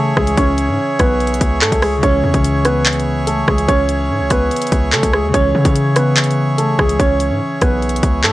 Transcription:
0.00 0.13 C#3 loud
0.00 1.96 C#3 medium
0.00 2.00 E3 medium
0.00 2.04 G#3 medium
0.00 0.14 A3 medium
0.00 2.02 C#4 medium
0.00 8.32 G#4 medium
0.00 0.13 A4 medium
0.00 8.32 C#5 medium
0.00 5.30 E5 medium
0.00 2.00 C#6 medium
0.17 0.37 C#2 loud
0.17 0.35 G#3 medium
0.17 0.34 G#4 medium
0.17 kick loud
0.17 cross-stick loud
0.27 closed hi-hat medium
0.37 0.70 C#2 loud
0.37 0.96 C#4 medium
0.37 0.96 C#5 medium
0.37 kick loud
0.37 closed hi-hat medium
0.58 closed hi-hat medium
0.69 0.78 G#2 loud
0.99 1.39 B1 loud
0.99 1.59 B3 medium
0.99 1.58 B4 medium
0.99 kick medium
0.99 cross-stick loud
0.99 closed hi-hat medium
1.20 closed hi-hat soft
1.27 closed hi-hat medium
1.34 closed hi-hat medium
1.41 1.63 C#2 loud
1.41 kick loud
1.41 closed hi-hat medium
1.62 1.71 G#2 loud
1.62 1.80 A3 medium
1.62 1.79 A4 medium
1.62 clap loud
1.72 2.02 C#2 loud
1.72 kick loud
1.72 closed hi-hat medium
1.82 2.00 G#3 medium
1.82 2.00 G#4 medium
1.82 cross-stick loud
1.82 open hi-hat medium
1.97 5.27 C#3 medium
1.97 5.31 E3 medium
2.03 2.23 C#2 loud
2.03 5.35 G#3 medium
2.03 2.62 C#4 medium
2.03 2.61 C#5 medium
2.03 8.32 C#6 medium
2.03 kick loud
2.03 closed hi-hat medium
2.09 5.33 C#4 medium
2.24 2.34 E2 loud
2.34 3.44 C#2 loud
2.34 kick loud
2.34 closed hi-hat medium
2.44 closed hi-hat medium
2.65 3.24 B3 medium
2.65 3.23 B4 medium
2.65 cross-stick loud
2.65 closed hi-hat medium
2.86 clap loud
2.86 closed hi-hat medium
2.93 closed hi-hat medium
3.00 closed hi-hat medium
3.27 3.45 A3 medium
3.27 3.44 A4 medium
3.27 closed hi-hat medium
3.48 3.68 C#2 loud
3.48 3.66 G#3 medium
3.48 3.65 G#4 medium
3.48 kick loud
3.48 cross-stick loud
3.58 closed hi-hat medium
3.68 4.11 C#2 loud
3.68 4.27 C#4 medium
3.68 4.27 C#5 loud
3.68 kick loud
3.68 closed hi-hat medium
3.89 closed hi-hat medium
4.10 4.22 G#2 loud
4.20 4.30 C#2 loud
4.30 4.50 C#2 loud
4.30 4.89 B3 medium
4.30 4.89 B4 medium
4.30 kick medium
4.30 cross-stick medium
4.30 closed hi-hat medium
4.51 closed hi-hat medium
4.56 closed hi-hat medium
4.62 closed hi-hat medium
4.67 closed hi-hat medium
4.72 4.94 C#2 loud
4.72 kick loud
4.72 closed hi-hat medium
4.93 5.03 C#3 loud
4.93 5.11 A3 medium
4.93 5.10 A4 medium
4.93 clap loud
5.03 5.25 C#2 loud
5.03 kick loud
5.03 closed hi-hat medium
5.13 5.31 G#3 medium
5.13 5.31 G#4 medium
5.13 cross-stick loud
5.24 5.33 D#2 loud
5.28 8.32 C#3 medium
5.28 8.32 E3 medium
5.34 5.54 C#2 loud
5.34 8.32 G#3 medium
5.34 5.93 C#4 medium
5.34 5.92 C#5 loud
5.34 8.32 E5 medium
5.34 kick loud
5.34 closed hi-hat medium
5.40 8.32 C#4 medium
5.55 5.65 C#3 loud
5.65 6.75 C#3 loud
5.65 kick loud
5.65 closed hi-hat medium
5.76 closed hi-hat medium
5.96 6.55 B3 medium
5.96 6.54 B4 medium
5.96 cross-stick loud
5.96 closed hi-hat medium
6.17 clap loud
6.17 closed hi-hat medium
6.24 closed hi-hat medium
6.31 closed hi-hat medium
6.58 6.76 A3 medium
6.58 6.75 A4 medium
6.58 closed hi-hat medium
6.79 6.99 C#2 loud
6.79 6.97 G#3 medium
6.79 6.96 G#4 medium
6.79 kick loud
6.79 cross-stick loud
6.89 closed hi-hat medium
6.99 7.32 C#2 loud
6.99 7.58 C#4 medium
6.99 7.58 C#5 medium
6.99 kick loud
6.99 closed hi-hat medium
7.20 closed hi-hat medium
7.31 7.40 G#2 loud
7.61 8.01 B1 loud
7.61 8.21 B3 medium
7.61 8.20 B4 medium
7.61 kick loud
7.61 cross-stick loud
7.61 closed hi-hat medium
7.82 closed hi-hat soft
7.89 closed hi-hat medium
7.96 closed hi-hat medium
8.03 8.25 C#2 loud
8.03 kick loud
8.03 closed hi-hat medium
8.24 8.32 G#2 loud
8.24 8.32 A3 medium
8.24 8.32 A4 medium
8.24 clap loud

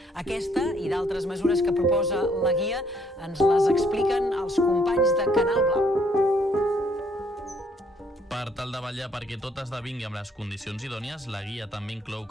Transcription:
0.26 0.54 G4 medium
0.56 0.64 F4 medium
0.65 0.82 G#4 medium
0.85 1.40 G4 medium
1.44 1.81 F4 medium
1.83 2.12 C5 loud
2.14 2.21 G#4 medium
2.22 2.39 A#4 medium
2.41 3.36 C5 medium
3.40 3.68 G4 loud
3.69 3.78 F4 medium
3.79 3.96 G#4 medium
3.98 4.54 G4 medium
4.58 4.95 F4 medium
4.97 5.25 C5 medium
5.27 5.35 G#4 medium
5.36 5.53 A#4 medium
5.56 5.72 C5 medium
5.75 5.92 G4 medium
5.95 6.12 G#4 medium
6.14 6.51 G4 medium
6.54 7.67 G#4 medium

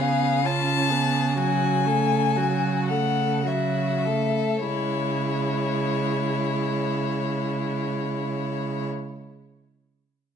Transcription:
0.00 4.35 C#3 soft
0.00 0.43 B3 soft
0.00 0.44 G#4 soft
0.00 0.47 F5 medium
0.44 0.92 C#4 soft
0.44 0.91 F4 soft
0.44 1.39 A5 medium
0.89 1.37 B3 soft
0.89 1.37 G#4 soft
1.38 1.87 F#3 soft
1.38 1.88 F#4 soft
1.38 2.89 G#5 soft
1.86 2.38 A3 soft
1.86 2.38 A4 soft
2.36 2.92 F#3 soft
2.36 2.90 F#4 soft
2.89 3.46 A3 soft
2.89 3.45 A4 soft
2.89 3.48 F#5 soft
3.45 4.09 F#3 soft
3.45 4.07 F#4 soft
3.45 4.66 E5 soft
4.06 4.66 A3 soft
4.06 4.66 A4 soft
4.66 8.86 C#3 soft
4.66 8.86 G#3 soft
4.66 8.86 E4 soft
4.66 8.86 C#5 soft

